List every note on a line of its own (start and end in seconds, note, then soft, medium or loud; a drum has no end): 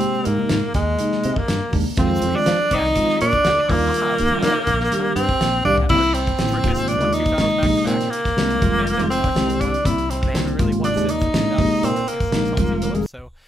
0.00 0.25 C3 medium
0.00 0.26 G#3 medium
0.00 0.26 A#3 medium
0.00 0.27 C4 medium
0.00 0.26 G4 medium
0.00 closed hi-hat medium
0.25 0.37 G#2 medium
0.25 0.74 A#3 medium
0.25 closed hi-hat medium
0.37 0.55 C3 medium
0.37 0.56 G#3 medium
0.37 0.56 A#3 medium
0.37 0.56 D#4 medium
0.49 0.61 G#2 medium
0.49 snare loud
0.49 closed hi-hat medium
0.62 0.68 A#3 soft
0.74 0.95 D#2 medium
0.74 1.39 G#3 medium
0.74 kick medium
0.74 snare soft
0.74 closed hi-hat medium
0.99 1.25 C3 medium
0.99 1.25 G#3 medium
0.99 1.26 A#3 medium
0.99 1.26 D#4 medium
0.99 closed hi-hat medium
1.12 snare soft
1.23 1.35 C3 medium
1.23 closed hi-hat medium
1.36 1.74 A#3 medium
1.36 1.43 G4 soft
1.36 kick medium
1.48 1.59 G2 medium
1.48 snare medium
1.48 closed hi-hat medium
1.73 1.84 D#2 medium
1.73 1.82 C3 medium
1.73 1.82 G#3 medium
1.73 1.83 A#3 medium
1.73 1.83 D4 medium
1.73 kick medium
1.73 open hi-hat medium
1.86 1.91 A#3 soft
1.86 1.92 D4 soft
1.97 2.18 F2 loud
1.97 2.23 D#3 medium
1.97 2.24 G#3 medium
1.97 2.24 C4 medium
1.97 2.37 C4 medium
1.97 2.24 F4 loud
1.97 kick loud
1.97 closed hi-hat medium
2.22 2.33 F2 medium
2.22 closed hi-hat medium
2.34 2.51 D#3 medium
2.34 2.52 G#3 medium
2.34 2.52 C4 medium
2.34 2.75 D4 loud
2.34 2.52 F4 medium
2.46 2.57 F3 medium
2.46 snare loud
2.46 closed hi-hat medium
2.59 2.65 C4 soft
2.59 2.66 G#4 soft
2.71 2.92 C2 medium
2.71 3.21 D#4 loud
2.71 kick medium
2.71 closed hi-hat medium
2.84 snare soft
2.95 3.21 D#3 medium
2.95 3.22 G#3 medium
2.95 3.22 C4 medium
2.95 3.22 F4 medium
2.95 kick medium
2.95 closed hi-hat medium
3.09 snare soft
3.21 3.32 A#2 medium
3.21 3.71 D4 loud
3.21 snare soft
3.21 closed hi-hat medium
3.33 3.38 C4 soft
3.33 3.39 G4 soft
3.33 kick medium
3.45 3.56 D2 medium
3.45 snare loud
3.45 closed hi-hat medium
3.68 3.90 D#2 medium
3.68 4.18 D#3 medium
3.68 4.18 G3 medium
3.68 5.15 A#3 medium
3.68 4.18 D4 medium
3.68 4.19 F4 medium
3.68 kick medium
3.68 open hi-hat medium
3.94 closed hi-hat medium
4.18 4.29 D#2 medium
4.18 closed hi-hat medium
4.31 4.48 D#3 medium
4.31 4.48 G3 medium
4.31 4.49 D4 medium
4.31 4.49 F4 medium
4.42 4.54 D#3 medium
4.42 snare loud
4.42 closed hi-hat medium
4.56 4.62 D4 soft
4.56 4.62 G4 soft
4.67 4.88 A#1 medium
4.67 kick medium
4.67 snare soft
4.67 closed hi-hat medium
4.80 snare soft
4.92 5.18 D#3 medium
4.92 5.18 G3 medium
4.92 5.18 D4 medium
4.92 5.19 G4 medium
4.92 closed hi-hat medium
5.15 5.27 G2 medium
5.15 5.62 C4 loud
5.15 closed hi-hat medium
5.28 5.35 D4 soft
5.28 5.36 G4 soft
5.28 kick medium
5.41 5.63 A#1 medium
5.41 5.64 G5 medium
5.41 snare loud
5.41 closed hi-hat medium
5.65 5.88 C2 medium
5.65 5.74 D#3 medium
5.65 5.74 G3 medium
5.65 5.76 D4 medium
5.65 5.75 D4 medium
5.65 5.75 G4 loud
5.65 5.89 F5 medium
5.65 high tom medium
5.77 5.84 D4 soft
5.77 5.85 G4 soft
5.77 floor tom medium
5.89 6.30 C2 medium
5.89 5.99 D3 medium
5.89 5.99 A#3 medium
5.89 5.99 C4 medium
5.89 6.15 E4 medium
5.89 6.00 E4 medium
5.89 kick loud
5.89 crash medium
6.02 6.09 C4 soft
6.02 closed hi-hat soft
6.14 6.90 C4 medium
6.14 closed hi-hat medium
6.27 kick medium
6.27 closed hi-hat soft
6.39 6.60 A1 medium
6.39 6.57 D3 medium
6.39 6.57 A#3 medium
6.39 6.58 C4 medium
6.39 6.58 E4 medium
6.39 snare loud
6.39 closed hi-hat medium
6.52 snare soft
6.52 closed hi-hat soft
6.64 7.02 G#1 medium
6.64 6.94 C3 medium
6.64 6.94 G#3 medium
6.64 6.94 A#3 medium
6.64 6.95 F4 medium
6.64 kick loud
6.64 closed hi-hat medium
6.76 closed hi-hat soft
6.88 7.15 D4 medium
6.88 closed hi-hat medium
7.01 7.32 D#2 medium
7.01 7.10 C3 medium
7.01 7.10 G#3 medium
7.01 7.10 A#3 medium
7.01 7.10 F4 medium
7.01 closed hi-hat soft
7.13 7.20 A#3 soft
7.13 7.88 D#4 loud
7.13 7.21 F4 soft
7.13 closed hi-hat medium
7.26 7.32 A#3 soft
7.26 7.33 G#4 soft
7.26 kick medium
7.26 closed hi-hat soft
7.38 7.49 G#1 medium
7.38 7.62 C3 medium
7.38 7.62 G#3 medium
7.38 7.63 A#3 medium
7.38 7.63 D#4 medium
7.38 snare loud
7.38 closed hi-hat medium
7.63 7.73 A#1 medium
7.63 7.93 C3 medium
7.63 7.93 G#3 medium
7.63 7.93 A#3 medium
7.63 7.93 D#4 medium
7.63 kick loud
7.63 open hi-hat medium
7.87 8.07 A#2 medium
7.87 8.12 C4 medium
7.87 closed hi-hat medium
8.00 8.06 A#3 soft
8.00 snare soft
8.00 closed hi-hat soft
8.10 9.09 A#3 medium
8.10 closed hi-hat medium
8.25 muted fretless electric bass stroke soft
8.25 kick medium
8.25 snare soft
8.25 closed hi-hat soft
8.36 8.57 C2 medium
8.36 8.54 C3 medium
8.36 8.54 G#3 medium
8.36 8.55 A#3 medium
8.36 8.55 D4 medium
8.36 snare medium
8.36 closed hi-hat medium
8.50 closed hi-hat soft
8.60 8.93 F1 medium
8.60 8.91 D#3 medium
8.60 8.91 G3 medium
8.60 8.91 G#3 medium
8.60 8.92 F4 medium
8.60 kick loud
8.60 closed hi-hat medium
8.87 closed hi-hat medium
8.97 9.29 F1 medium
8.97 9.07 D#3 medium
8.97 9.07 G3 medium
8.97 9.07 G#3 medium
8.97 9.08 F4 loud
8.97 closed hi-hat soft
9.10 9.17 G#3 soft
9.10 9.62 C4 medium
9.10 9.17 F4 soft
9.10 closed hi-hat medium
9.24 kick medium
9.24 closed hi-hat soft
9.35 9.77 C2 medium
9.35 9.70 D#3 medium
9.35 9.70 G3 medium
9.35 9.71 G#3 medium
9.35 9.71 G4 medium
9.35 snare loud
9.35 closed hi-hat medium
9.50 closed hi-hat soft
9.61 9.87 D4 medium
9.61 kick medium
9.61 closed hi-hat medium
9.74 closed hi-hat soft
9.84 10.26 C2 medium
9.84 9.94 D3 medium
9.84 9.94 A#3 medium
9.84 9.94 C4 medium
9.84 10.12 E4 medium
9.84 9.94 E4 loud
9.84 kick loud
9.84 closed hi-hat medium
9.98 closed hi-hat soft
10.10 10.57 C4 medium
10.10 snare soft
10.10 closed hi-hat medium
10.23 kick medium
10.23 closed hi-hat soft
10.33 10.55 C2 medium
10.33 10.51 D3 medium
10.33 10.52 A#3 medium
10.33 10.52 C4 medium
10.33 10.52 D4 medium
10.33 snare loud
10.33 closed hi-hat medium
10.47 closed hi-hat soft
10.58 10.98 G#1 medium
10.58 10.88 C3 medium
10.58 10.89 G#3 medium
10.58 10.89 A#3 medium
10.58 10.89 F4 medium
10.58 kick medium
10.58 closed hi-hat medium
10.72 closed hi-hat soft
10.84 11.11 D4 medium
10.84 closed hi-hat medium
10.96 11.27 D#2 medium
10.96 11.05 C3 medium
10.96 11.05 G#3 medium
10.96 11.05 A#3 medium
10.96 11.05 D4 loud
10.96 closed hi-hat soft
11.09 11.15 A#3 soft
11.09 11.86 D#4 medium
11.09 11.16 F4 soft
11.09 closed hi-hat medium
11.22 11.28 A#3 soft
11.22 11.29 F4 soft
11.22 kick medium
11.22 closed hi-hat soft
11.34 11.44 A1 medium
11.34 11.57 C3 medium
11.34 11.57 G#3 medium
11.34 11.58 A#3 medium
11.34 11.59 D4 medium
11.34 snare loud
11.34 closed hi-hat medium
11.58 11.69 A#1 medium
11.58 11.88 C3 medium
11.58 11.88 G#3 medium
11.58 11.89 A#3 medium
11.58 11.89 D#4 medium
11.58 kick medium
11.58 open hi-hat medium
11.83 12.04 A#2 medium
11.83 12.10 C4 medium
11.83 closed hi-hat medium
11.96 12.02 F4 soft
11.96 closed hi-hat soft
12.08 13.06 A#3 medium
12.08 closed hi-hat medium
12.20 muted fretless electric bass stroke soft
12.20 kick medium
12.20 closed hi-hat soft
12.31 12.53 A#1 medium
12.31 12.50 C3 medium
12.31 12.50 G#3 medium
12.31 12.50 A#3 medium
12.31 12.50 D#4 medium
12.31 snare loud
12.31 closed hi-hat medium
12.45 closed hi-hat soft
12.57 12.88 F1 medium
12.57 12.87 D#3 medium
12.57 12.87 G3 medium
12.57 12.88 G#3 medium
12.57 12.88 F4 medium
12.57 kick loud
12.57 closed hi-hat medium
12.82 closed hi-hat medium
12.93 13.06 F1 medium
12.93 13.02 D#3 medium
12.93 13.03 G3 medium
12.93 13.03 G#3 medium
12.93 13.03 G#4 medium
12.93 closed hi-hat soft